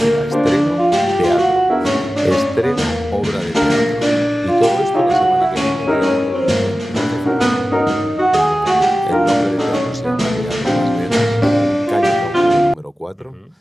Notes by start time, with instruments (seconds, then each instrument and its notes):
Already playing: upright piano D4 F4 G4 C5
0.00 upright bass D2, alto saxophone A#3, vibraphone A#4
0.31 upright piano D4 F4 G4 C5, alto saxophone D4, vibraphone D5
0.45 upright bass F2, brush sweep, kick, snare
0.78 alto saxophone F4, vibraphone F5
0.91 upright bass G2, alto saxophone G4, vibraphone G5, kick, snare, hi-hat pedal
1.07 snare
1.23 alto saxophone F4, vibraphone F5, muted upright bass stroke, snare
1.37 upright bass E2, alto saxophone F#4, vibraphone F#5, brush sweep, kick, snare
1.69 upright piano B3 D4 G#4 A#4, alto saxophone E4, vibraphone E5
1.84 upright bass G#2, alto saxophone C#4, vibraphone C#5, kick, snare, hi-hat pedal
2.15 alto saxophone D4, vibraphone D5, snare
2.30 upright bass F#2, alto saxophone C#4, vibraphone C#5, brush sweep, kick, snare
2.62 alto saxophone B3, vibraphone B4
2.77 upright bass E2, alto saxophone A#3, vibraphone A#4, kick, snare, hi-hat pedal
3.23 upright bass D#2, brush sweep, kick, snare
3.39 snare
3.54 upright piano D4 F4 G4 A#4, snare
3.70 upright bass A#1, alto saxophone A#3, vibraphone A#4, kick, snare, hi-hat pedal
4.01 alto saxophone D4, vibraphone D5, snare, ride
4.15 upright bass A#1, brush sweep
4.48 alto saxophone F4, vibraphone F5
4.62 upright bass C2, alto saxophone G4, vibraphone G5, kick, snare, hi-hat pedal
4.94 upright piano D#4 E4 G#4 C#5, alto saxophone F4, vibraphone F5
5.09 upright bass C#2, alto saxophone F#4, vibraphone F#5, brush sweep, kick, snare
5.41 alto saxophone E4, vibraphone E5
5.55 upright bass D#2, alto saxophone C#4, vibraphone C#5, kick, snare, hi-hat pedal
5.87 upright piano C#4 E4 G4 A#4, alto saxophone D#4
5.91 vibraphone D#5
6.01 upright bass F#2, alto saxophone C#4, brush sweep, kick, snare
6.06 vibraphone C#5
6.34 alto saxophone C4
6.38 vibraphone C5
6.48 upright bass G2, alto saxophone A#3, kick, snare, hi-hat pedal
6.52 vibraphone A#4
6.79 snare
6.94 upright bass B2, upright piano D4 E4 G4 B4, brush sweep, kick, snare
7.25 upright piano C#4 D#4 F#4 A#4
7.40 upright bass G#2, alto saxophone B3, vibraphone B4, kick, snare, hi-hat pedal
7.71 upright piano C#4 D#4 F#4 A#4, alto saxophone D#4, vibraphone D#5
7.86 upright bass F#2, brush sweep, kick, snare
8.19 alto saxophone F#4, vibraphone F#5
8.33 upright bass D#2, alto saxophone G#4, kick, snare, hi-hat pedal
8.37 vibraphone G#5
8.65 alto saxophone F#4, vibraphone F#5, snare
8.80 upright bass C2, alto saxophone G4, vibraphone G5, brush sweep, kick, snare
9.11 upright piano D4 D#4 F4 A#4, alto saxophone F4, vibraphone F5
9.26 upright bass A#1, alto saxophone D4, vibraphone D5, kick, snare, hi-hat pedal
9.58 upright piano C#4 D#4 F#4 A4, alto saxophone D#4, vibraphone D#5, snare
9.72 upright bass B1, alto saxophone C#4, vibraphone C#5, brush sweep, kick, snare
10.04 alto saxophone B3, vibraphone B4
10.18 upright bass C#2, alto saxophone A3, vibraphone A4, kick, snare, hi-hat pedal
10.50 snare
10.64 upright bass A#1, upright piano C4 D4 F4 G4, brush sweep, kick, snare
11.10 upright bass A1, alto saxophone A#3, vibraphone A#4, kick, snare, hi-hat pedal
11.41 upright piano C4 D4 F4 G4, alto saxophone D4, vibraphone D5, kick, ride
11.56 upright bass G1, brush sweep
11.87 alto saxophone F4, vibraphone F5
12.03 upright bass A#1, alto saxophone G4, vibraphone G5, kick, snare, hi-hat pedal
12.34 upright piano C4 D4 F4 G4, alto saxophone F4, vibraphone F5, muted upright bass stroke, snare
12.49 upright bass D2, brush sweep, kick, snare